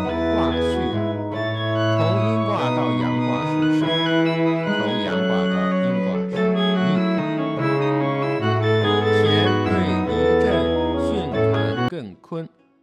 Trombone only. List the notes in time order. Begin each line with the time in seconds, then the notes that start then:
Already playing: D#4
0.10 E4
0.52 G#4
0.73 F#4
0.93 E4
1.15 D#4
1.36 E4
2.59 D#4
2.99 D#4
3.83 E4
4.24 E4
4.66 D#4
5.09 C#4
6.36 A3
6.78 A3
7.60 G#3
8.01 G#3
8.42 A3
8.84 B3
9.26 B3
10.09 B3
10.51 E4
10.73 D#4
10.94 C#4
11.14 B3
11.34 C#4
11.76 B3